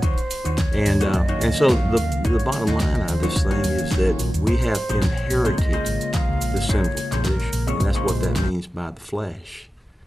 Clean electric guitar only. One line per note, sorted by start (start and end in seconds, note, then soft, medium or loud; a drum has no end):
0.02 0.17 D#4 loud
0.02 0.17 F4 medium
0.02 0.18 F#4 loud
0.02 0.18 C#5 loud
0.30 muted clean electric guitar stroke soft
0.44 0.58 D#4 medium
0.44 0.58 F4 medium
0.44 0.58 F#4 medium
0.44 0.59 C#5 loud
0.73 muted clean electric guitar stroke soft
1.00 1.13 D#4 medium
1.00 1.14 F4 medium
1.00 1.14 F#4 medium
1.00 1.14 C#5 loud
1.28 1.41 D#4 loud
1.28 1.41 F4 loud
1.28 1.42 F#4 loud
1.28 1.42 C#5 loud
1.55 muted clean electric guitar stroke soft
1.69 1.97 D#4 medium
1.69 1.97 F4 medium
1.69 1.97 F#4 medium
1.69 1.97 C#5 loud
2.24 2.39 D#4 loud
2.24 2.39 F4 loud
2.24 2.40 F#4 medium
2.24 2.40 C#5 loud
2.52 muted clean electric guitar stroke soft
2.67 2.80 D#4 medium
2.67 2.80 F4 medium
2.67 2.81 F#4 medium
2.67 2.81 C#5 loud
2.95 muted clean electric guitar stroke soft
3.22 3.36 D#4 medium
3.22 3.36 F4 medium
3.22 3.36 F#4 medium
3.22 3.36 C#5 loud
3.50 3.63 D#4 loud
3.50 3.64 F4 loud
3.50 3.64 F#4 loud
3.50 3.64 C#5 loud
3.78 muted clean electric guitar stroke soft
3.91 4.19 D#4 medium
3.91 4.19 F4 medium
3.91 4.19 F#4 medium
3.91 4.20 C#5 loud
4.47 4.62 C#4 loud
4.47 4.62 G#4 medium
4.47 4.62 A#4 loud
4.47 4.62 C5 loud
4.74 muted clean electric guitar stroke soft
4.89 5.02 C#4 medium
4.89 5.03 G#4 medium
4.89 5.03 A#4 medium
4.89 5.03 C5 loud
5.17 muted clean electric guitar stroke soft
5.44 5.58 C#4 medium
5.44 5.58 G#4 medium
5.44 5.58 A#4 medium
5.44 5.59 C5 loud
5.72 5.86 C#4 loud
5.72 5.86 G#4 loud
5.72 5.86 A#4 medium
5.72 5.86 C5 loud
6.00 muted clean electric guitar stroke soft
6.13 6.41 C#4 medium
6.13 6.42 G#4 medium
6.13 6.42 A#4 medium
6.13 6.42 C5 medium
6.69 6.84 C#4 loud
6.69 6.84 G#4 medium
6.69 6.84 A#4 loud
6.69 6.84 C5 loud
6.97 muted clean electric guitar stroke soft
7.12 7.25 C#4 medium
7.12 7.25 G#4 medium
7.12 7.25 A#4 medium
7.12 7.26 C5 loud
7.39 muted clean electric guitar stroke soft
7.67 7.80 C#4 medium
7.67 7.81 G#4 medium
7.67 7.81 A#4 medium
7.67 7.81 C#5 loud
7.95 8.08 C#4 loud
7.95 8.08 G#4 loud
7.95 8.08 A#4 medium
7.95 8.09 C#5 loud
8.22 muted clean electric guitar stroke soft
8.36 8.52 C#4 loud
8.36 8.52 G#4 medium
8.36 8.52 A#4 medium
8.36 8.52 C5 loud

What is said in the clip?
And uh, and so the the bottom line out of this thing is that we have inherited the sinful condition. And that's what that means by the flesh.